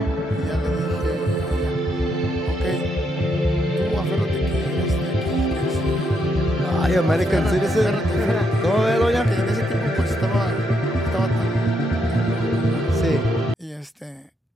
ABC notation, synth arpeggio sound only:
X:1
M:4/4
L:1/16
Q:1/4=124
K:Dm
V:1 name="Synth arpeggio sound" clef=bass
D,, F, A,, G,, D,, D,, D, G,, D,, F, A,, G,, D,, D,, D, G,, | D,, F, A,, G,, D,, D,, D, G,, D,, F, A,, G,, D,, D,, D, G,, | D,, F, A,, G,, D,, D,, D, G,, D,, F, A,, G,, D,, D,, D, G,, | D,, F, A,, G,, D,, D,, D, G,, D,, F, A,, G,, D,, D,, D, G,, |
B,, D, F,, E,, B,, B,, B,, B,, B,, D, F,, E,, B,, B,, B,, B,, | B,, D, F,, E,, B,, B,, B,, B,, B,, D, F,, E,, B,, B,, B,, B,, | B,, D, F,, E,, B,, B,, B,, B,, B,, D, F,, E,, B,, B,, B,, B,, |]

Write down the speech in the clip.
Y ya le dije a ella, ok, tú aférrate que eres de aquí, que eres ciudadana. Ay, American Citizen. aférrate, aférrate. ¿Cómo ve, doña? Porque en ese tiempo pues estaba, no estaba tan, tan duro como ahora. Sí. Y este,